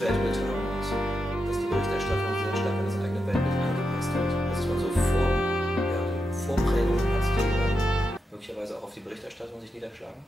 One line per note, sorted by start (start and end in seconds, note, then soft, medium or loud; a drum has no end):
0.00 0.08 G3 medium
0.00 0.12 D#4 medium
0.00 0.09 A#4 medium
0.08 3.30 G1 soft
0.08 1.55 G1 medium
0.08 3.30 G2 soft
0.08 0.63 G3 medium
0.08 0.63 F4 medium
0.08 0.63 A#4 medium
0.12 0.55 C4 medium
0.53 1.33 D4 medium
0.91 1.45 G3 medium
0.91 1.45 F4 medium
0.91 1.45 A#4 medium
1.32 1.73 F4 medium
1.72 2.08 G1 medium
1.72 2.26 G3 medium
1.72 2.26 F4 medium
1.72 2.94 G4 medium
1.72 2.26 A#4 medium
2.12 3.35 G2 medium
2.53 3.07 G3 medium
2.53 3.07 F4 medium
2.53 3.07 A#4 medium
3.33 4.79 F1 medium
3.33 6.54 F1 medium
3.33 6.54 F2 soft
3.33 3.88 F3 medium
3.33 3.79 C4 medium
3.33 3.88 D4 medium
3.33 3.88 C5 medium
3.77 4.58 D4 medium
4.14 4.68 F3 medium
4.14 4.69 D4 medium
4.14 4.69 C5 medium
4.57 4.97 F4 medium
4.95 5.32 F1 medium
4.95 5.50 F3 medium
4.95 5.50 D4 medium
4.95 5.50 C5 medium
5.00 6.15 G4 medium
5.36 6.59 F2 medium
5.77 6.31 F3 medium
5.77 6.30 D4 medium
5.77 6.30 C5 medium
6.57 8.17 G1 medium
6.57 8.02 G1 medium
6.57 8.17 G2 medium
6.57 7.11 F3 medium
6.57 7.11 A#3 medium
6.57 6.98 F4 medium
6.57 7.11 G4 medium
6.57 kick medium
6.57 closed hi-hat medium
6.97 7.39 G4 medium
6.97 closed hi-hat soft
7.37 7.91 F3 medium
7.37 7.91 A#3 medium
7.37 7.91 G4 medium
7.37 7.76 A#4 medium
7.37 cross-stick medium
7.37 closed hi-hat medium
7.77 8.15 A4 medium
7.77 closed hi-hat soft